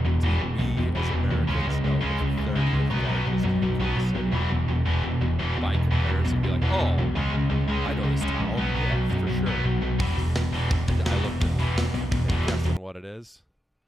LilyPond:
<<
  \new Staff \with { instrumentName = "Distorted electric guitar" } { \clef bass \time 4/4 \key e \major \tempo 4 = 169 <e, b,>8 <e, b, e>8 <e, b,>8 <e, b,>8 <e, b,>8 <e, b, e>8 <e, b,>8 <e, b,>8 | <cis gis cis'>8 <cis gis>8 <cis gis>8 <cis gis cis'>8 <cis gis>8 <cis gis>8 <cis gis cis'>8 <cis gis>8 | <b, fis b>8 <b, fis b>8 <b, fis>8 <b, fis>8 <b, fis>8 <b, fis b>8 <b, fis>8 <b, fis>8 | <e, b, e>8 <e, b,>8 <e, b,>8 <e, b, e>8 <e, b,>8 <e, b,>8 <e, b, e>8 <e, b,>8 |
<e, b,>8 <e, b, e>8 <e, b,>8 <e, b,>8 <e, b,>8 <e, b, e>8 <e, b,>8 <e, b,>8 | <cis gis cis'>8 <cis gis>8 <cis gis>8 <cis gis cis'>8 <cis gis>8 <cis gis>8 <cis gis cis'>8 <cis gis>8 | <b, fis b>8 <b, fis b>8 <b, fis>8 <b, fis>8 <b, fis>8 <b, fis b>8 <b, fis>8 <b, fis>8 | <e, b, e>8 <e, b,>8 <e, b,>8 <e, b, e>8 <e, b,>8 <e, b,>8 <e, b, e>8 <e, b,>8 |
<e, b,>8 <e, b, e>8 <e, b,>8 <e, b,>8 <e, b,>8 <e, b, e>8 <e, b,>8 <e, b,>8 | }
  \new Staff \with { instrumentName = "Picked electric bass" } { \clef bass \time 4/4 \key e \major e,,8 e,,8 e,,8 b,,8 e,,8 e,,8 e,,8 dis,8 | cis,8 cis,8 cis,8 cis,8 cis,8 cis,8 cis,8 cis,8 | b,,8 b,,8 b,,8 fis,8 b,,8 b,,8 b,,8 b,,8 | e,,8 e,,8 e,,8 e,,8 e,,8 e,,8 e,,8 e,,8 |
e,,8 e,,8 e,,8 b,,8 e,,8 e,,8 e,,8 b,,8 | cis,8 cis,8 cis,8 cis,8 cis,8 cis,8 cis,8 ais,,8 | b,,8 b,,8 b,,8 fis,8 b,,8 b,,8 b,,8 b,,8 | e,,8 e,,8 e,,8 e,,8 e,,8 e,,8 e,,8 e,,8 |
e,,8 e,,8 e,,8 b,,8 e,,8 e,,8 e,,8 e,,8 | }
  \new DrumStaff \with { instrumentName = "Drums" } \drummode { \time 4/4 r4 r4 r4 r4 | r4 r4 r4 r4 | r4 r4 r4 r4 | r4 r4 r4 r4 |
r4 r4 r4 r4 | r4 r4 r4 r4 | r4 r4 r4 r4 | <hho bd>8 hho8 <hho sn>8 hho8 <hho bd>8 <hho bd>8 <hho sn>8 hho8 |
<hho bd>8 hho8 <hho sn>8 hho8 <hho bd>8 <hho bd>8 <hho sn>8 hho8 | }
>>